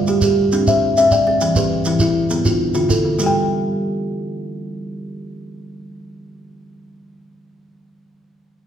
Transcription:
Already playing: kalimba B4 D5
0.07 kalimba G3 G4, shekere
0.21 kalimba G4, shekere
0.52 kalimba C4 D4, shekere
0.67 kalimba C5 E5, shekere
0.97 kalimba C4 E5, shekere
1.11 kalimba D5 G5, shekere
1.27 kalimba C4
1.41 kalimba E3 G5, shekere
1.56 kalimba E3 G4 B4, shekere
1.85 kalimba E3 E4, shekere
1.99 kalimba E4, shekere
2.30 kalimba D3 B3, shekere
2.45 kalimba D4 F4, shekere
2.74 kalimba D3 F4, shekere
2.89 kalimba E4 A4, shekere
3.05 kalimba D3
3.19 kalimba G3 A4, shekere
3.23 kalimba G4 G5
3.28 kalimba G5

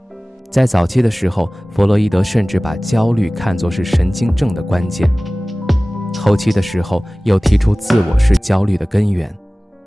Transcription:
0.40 ambient pad A2 E3 G3 C4 B4, shaker
0.85 shaker
1.29 shaker
1.51 shaker
1.65 shaker
1.73 shaker
1.95 shaker
2.17 shaker
2.61 shaker
2.97 shaker
3.05 shaker
3.27 shaker
3.41 shaker
3.49 shaker
3.71 shaker
3.93 kick, shaker
4.29 kick
4.37 shaker
4.81 shaker
5.03 kick, shaker
5.18 shaker
5.26 shaker
5.48 shaker
5.69 kick, shaker
6.14 shaker
6.50 shaker
7.46 detuned saw bass A1, ambient pad A3 E4 B4 C5 G5, kick, shaker
7.90 finger snap, low bongo, shaker
8.12 detuned saw bass A1

